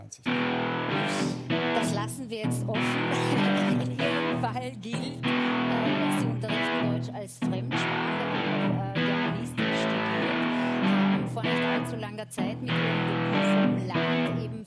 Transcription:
0.26 E2 B2 E3
0.89 G2 D3 G3
1.20 E2 B2
1.50 E3 B3 E4
1.82 E2 B2
2.45 E2 B2
2.75 E2 B2 E3
3.36 G2 D3 G3
3.68 E2 B2
3.99 E3 B3 E4
4.31 E2 B2
4.93 E2 B2
5.24 E2 B2 E3
5.86 G2 D3 G3
6.18 E2 B2
6.49 E3 B3 E4
6.80 E2 B2
7.42 E2 B2
7.72 E2 B2 E3
8.34 G2 D3 G3
8.65 E2 B2
8.96 E3 B3 E4
9.27 E2 B2
9.58 A2 E3 A3
10.21 E2 B2 E3
10.82 G2 D3 G3
11.14 E2 B2
11.44 E3 B3 E4
11.75 E2 B2
12.38 E2 B2
12.69 E2 B2 E3
13.33 G2 D3 G3
13.64 E2 B2
13.95 E3 B3 E4
14.26 E2 B2

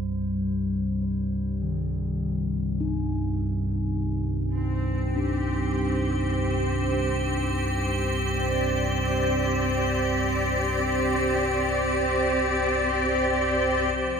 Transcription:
Already playing: C2 G2 G3
1.62 D#3
2.81 D#4
4.55 C4 C5
5.14 D4 G4
8.35 D5
13.95 C2 F3 C5

